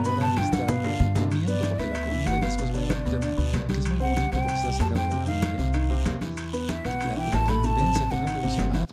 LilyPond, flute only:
\new Staff \with { instrumentName = "Flute" } { \time 4/4 \key g \mixolydian \tempo 4 = 190 b''8 a''8 g''8 fis''8 f''4.~ f''16 r16 | \key g \major r8 d''4 e''4. fis''8 f''8~ | f''8 d''2. r8 | r8 fis''4 g''4. a''8 g''8~ |
g''8 f''2. r8 | r4 e''8 fis''4 g''8 a''8 b''8 | a''4. fis''2 r8 | }